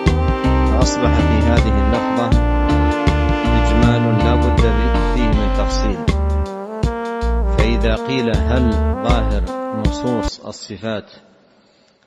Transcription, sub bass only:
0.07 0.27 D#2 loud
0.46 0.79 C2 loud
1.05 1.18 D2 loud
1.21 1.54 D#2 medium
1.58 1.91 C2 loud
2.33 2.66 A#1 medium
2.71 2.90 D2 medium
3.08 3.27 D2 loud
3.46 3.79 A#1 loud
3.84 4.17 A#2 loud
4.21 4.54 D2 medium
4.58 4.98 A#1 medium
4.96 5.30 F1 medium
5.34 5.67 G1 loud
5.71 5.91 G1 medium
6.09 6.42 D2 loud
7.22 7.56 A#1 medium
7.60 7.93 A1 medium
8.35 8.68 D2 medium
8.73 8.92 D2 medium
9.10 9.44 A1 medium
10.24 10.28 G1 medium

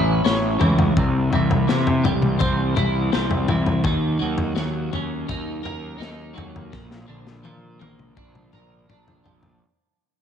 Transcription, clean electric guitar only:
0.00 0.58 E3 medium
0.00 0.98 A3 medium
0.00 0.23 C#4 medium
0.00 0.97 E4 medium
0.25 0.97 C#4 medium
0.59 0.96 E3 medium
0.97 2.77 C3 medium
1.33 1.67 E3 medium
1.68 3.47 E3 medium
2.04 3.85 G3 medium
2.39 3.11 C4 medium
2.76 3.85 E4 medium
3.12 3.85 C4 medium
3.48 3.84 E3 medium
3.84 5.65 D#3 medium
4.19 4.54 F#3 medium
4.56 6.33 F#3 medium
4.93 6.74 C#4 medium
5.29 5.97 D#4 medium
5.63 8.52 A#4 medium
5.98 6.72 D#4 medium
6.34 6.72 F#3 medium
6.72 8.53 A#2 medium
7.08 8.89 D3 medium
7.43 9.23 F3 medium
7.79 9.61 A#3 medium
8.17 8.88 D4 medium
8.53 9.62 A#4 medium
8.89 9.62 D4 medium
9.24 9.61 F3 medium

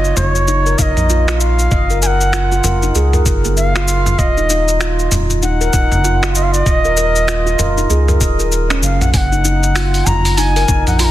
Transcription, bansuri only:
0.00 0.18 D#5 medium
0.16 0.80 C#5 medium
0.79 1.42 D#5 medium
0.79 0.83 F5 medium
1.40 2.01 F5 loud
2.02 2.08 G#5 medium
2.07 3.22 F#5 loud
3.57 4.20 F5 loud
4.19 5.11 D#5 loud
5.42 6.31 F#5 loud
6.35 6.45 D#5 medium
6.43 6.54 F5 medium
6.52 8.21 D#5 loud
8.83 9.03 F5 medium
9.01 9.13 F#5 medium
9.14 10.08 F#5 loud
9.14 9.18 G#5 medium
10.06 10.39 A#5 loud
10.38 10.87 G#5 loud
10.87 11.01 F#5 medium
10.99 11.05 C6 medium
11.04 11.11 A#5 loud

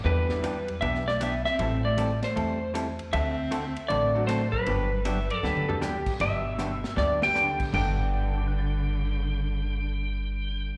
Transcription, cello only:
0.04 0.77 G3 medium
0.82 1.05 B3 medium
1.07 1.22 A3 medium
1.21 1.45 B3 medium
1.47 1.82 C4 medium
1.83 2.19 A3 medium
2.23 2.71 A3 medium
3.13 3.86 C4 medium
3.89 4.25 A3 medium
4.26 4.50 A3 medium
4.52 5.37 G3 medium
5.37 5.78 F3 medium
6.19 6.93 B2 medium
6.97 7.20 G2 medium
7.22 7.58 D3 medium
7.73 10.69 D3 medium

